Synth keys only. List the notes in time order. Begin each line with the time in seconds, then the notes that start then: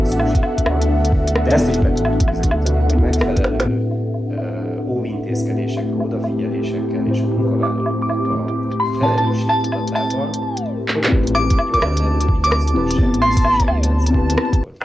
Already playing: B3 E4 F#4 B4
0.00 A4
1.57 B3 E4 F#4 A4
1.78 B3 E4
1.83 F#4 A4
2.94 B3 E4
3.00 F#4 A4
3.64 A2 C4 E4
3.70 G4 B4
5.29 A2 C4 E4 G4 B4
5.50 A2 C4 E4
5.56 G4 B4
7.07 A2 C4 E4 G4
7.11 C5
7.36 A2 C4
7.41 E4 G4
7.45 B4
9.01 A2 C4 E4 G4
9.05 B4
9.22 A2 C4
9.26 E4 G4 B4
11.08 C4 E4
11.13 G4 B4
12.73 C4 E4 G4 B4
12.95 C4 E4
13.00 B3 G4
14.10 C4 E4
14.16 G4 B4